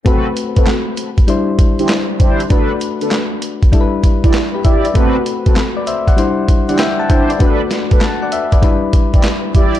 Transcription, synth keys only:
0.05 A3 C4 F#4 B4
1.27 G3 D4 E4 C5
2.50 A3 D4 F#4 B4
3.72 G3 D4 E4 A4
3.81 B4
4.54 G4 B4
4.65 E5
4.85 B4 D5
4.94 A3 C4 F#4 B4
5.77 B4 D5
5.87 C5 E5
6.08 D5 F#5
6.17 G3 D4 E4 C5
6.69 D5 F#5
6.79 E5 G5
6.99 F#5 A5
7.10 E5 G5
7.30 B4 D5
7.39 A3 D4 F#4 B4
8.02 F#5 A5
8.22 D5 F#5
8.32 E5
8.52 B4 D5
8.61 G3 D4 E4 B4

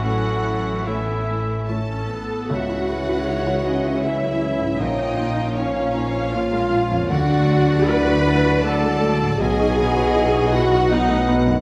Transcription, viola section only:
Already playing: E3 C#4
0.87 B3
1.28 A3
1.69 C#4 A4
2.10 B3
2.49 F#4
4.04 E4
4.79 D#4
5.56 C#4
6.34 F4
7.11 F#4
7.89 B4
8.66 A4
9.41 G#4
10.53 F#4
10.92 D#4

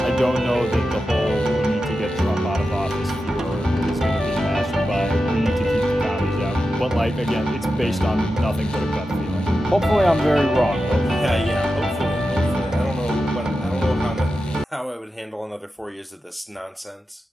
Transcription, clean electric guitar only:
Already playing: E4
0.38 E4
0.55 C4
0.73 C4
1.09 F#4
1.27 D4
1.83 C4
2.02 C4
2.20 A3
2.57 B3
4.01 G4
4.20 F#4
4.38 G4
4.55 F#4
4.73 G4
4.91 D4
5.27 C4
5.46 D4
5.65 D4
6.02 C4
6.20 B3
9.83 G4
10.01 F#4
10.19 G4
10.36 F#4
10.55 G4
10.72 D4
11.10 F#4
11.28 G4
11.46 G4
11.83 G4
12.01 G4

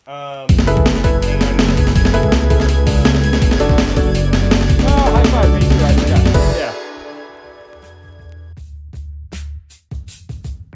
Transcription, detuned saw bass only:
0.49 F#1
1.95 F#1
2.23 C#2
3.42 F#1
4.88 F#1
5.16 C#2
6.07 F#2
6.34 F#1

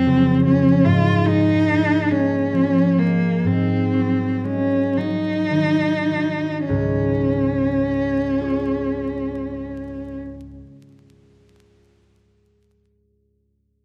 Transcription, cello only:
Already playing: C4
0.45 C#4
0.85 F4
1.26 D#4
2.11 C#4
2.99 A#3
3.47 C4
4.44 C#4
4.97 D#4
6.67 C#4

